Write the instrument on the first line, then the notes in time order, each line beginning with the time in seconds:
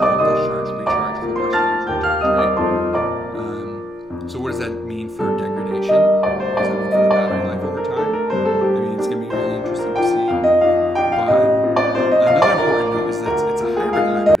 upright piano
Already playing: C2
0.02 D5 D6
0.19 D#3 A#3 G4 D#5 C6 D#6
0.86 D2 D5 A#5 D6
1.22 F3 A#3 A#4
1.36 C5 C6
1.53 A5 F6 A6
1.87 D#2 G5 G6
2.03 F5 F6
2.21 G3 C4 A#4 D#5 D#6
2.37 D5 D6
2.57 F2 F3 D#4 A4 C5 A5 C6
2.93 A#2 D5 A#5 D6
3.33 F3 D4 A#4
4.10 F2
4.48 F3 D4 A#4
5.19 G2 A4
5.56 D4 A#4
5.71 G4
5.89 G3 D4 A#4 D#5
6.23 D2 D5
6.40 C5
6.57 G3 D4 A#4 D5
6.92 G3 D4 A#4 D#5
7.11 D5
7.27 F#2 C5
7.62 D4 A4
7.77 A#4
7.96 A3 D4 A4
8.13 A#4
8.30 G2 C5
8.45 A4
8.61 D4 G4
8.98 A#3 D4 G4
9.30 A#1 C5
9.64 D4 F4
9.79 A#4
9.96 F3 D4 F4 G5
10.28 F2 F5
10.44 D#5
10.61 F3 D4 F4 F5
10.95 F3 D4 F4 G5
11.12 F5
11.28 A1 D#5
11.63 C4 F4
11.76 D5
11.95 F3 C4 F4 C5
12.11 D#5
12.27 A#1 F5
12.42 D5
12.58 D4 F4 A#4
12.94 F3 D4 F4
13.26 D2 A#4
13.60 A#3 F4
13.76 G#4
13.93 G#3 A#3 F4 F5
14.26 D#2 D#5